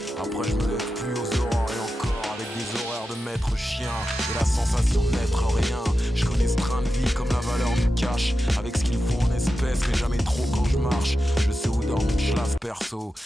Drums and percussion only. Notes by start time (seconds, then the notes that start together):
0.00 closed hi-hat
0.03 closed hi-hat
0.05 closed hi-hat
0.07 closed hi-hat
0.17 snare
0.44 closed hi-hat
0.80 snare, closed hi-hat
0.98 closed hi-hat
1.16 closed hi-hat
1.34 kick, closed hi-hat
1.36 closed hi-hat
1.39 closed hi-hat
1.41 closed hi-hat
1.52 kick, closed hi-hat
1.70 snare
1.88 closed hi-hat
2.24 snare, closed hi-hat
2.42 closed hi-hat
2.60 closed hi-hat
2.69 snare
2.78 closed hi-hat
4.41 kick, closed hi-hat
4.59 closed hi-hat
4.77 closed hi-hat
4.86 open hi-hat
5.13 snare, closed hi-hat
5.22 open hi-hat
5.41 closed hi-hat
5.49 closed hi-hat
5.59 kick
5.85 kick, closed hi-hat
6.04 closed hi-hat
6.22 closed hi-hat
6.31 open hi-hat
6.40 open hi-hat
6.58 snare, closed hi-hat
6.67 closed hi-hat
6.85 snare, closed hi-hat
6.94 closed hi-hat
7.04 kick
7.30 kick, closed hi-hat
7.49 closed hi-hat
7.67 closed hi-hat
7.76 open hi-hat
8.02 snare, closed hi-hat
8.12 open hi-hat
8.30 closed hi-hat
8.39 closed hi-hat
8.48 kick
8.75 kick, closed hi-hat
8.84 snare
8.93 closed hi-hat
9.11 closed hi-hat
9.20 open hi-hat
9.47 snare, closed hi-hat
9.56 closed hi-hat
9.74 snare, closed hi-hat
9.83 closed hi-hat
9.92 kick
10.19 kick, closed hi-hat
10.37 closed hi-hat
10.55 closed hi-hat
10.64 open hi-hat
10.91 snare, closed hi-hat
11.01 open hi-hat
11.19 closed hi-hat
11.21 closed hi-hat
11.23 closed hi-hat
11.25 closed hi-hat
11.28 closed hi-hat
11.30 closed hi-hat
11.32 closed hi-hat
11.35 kick, closed hi-hat
11.64 kick, closed hi-hat
11.82 closed hi-hat
12.00 closed hi-hat
12.09 open hi-hat
12.18 open hi-hat
12.36 snare, closed hi-hat
12.46 closed hi-hat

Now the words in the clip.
Après, je me lève plus aux aurores et encore avec des horaires de maître chien et la sensation de n'être rien. Je connais ce train de vie comme la valeur du cash, avec ce qu'il faut en espèces, mais jamais trop quand je marche. Je sais où dort mon schlass perso.